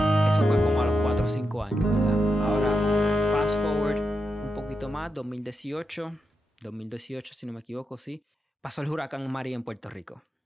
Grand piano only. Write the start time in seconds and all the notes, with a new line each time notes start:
0.40 G#3 A#3 C#4 F4
1.71 G#2
1.77 D#3
1.84 G#3
1.90 A#3
1.96 C4
2.48 D#4
2.55 G4
2.64 A#4
2.73 D#5
2.83 G5
2.93 A#5
3.05 D#6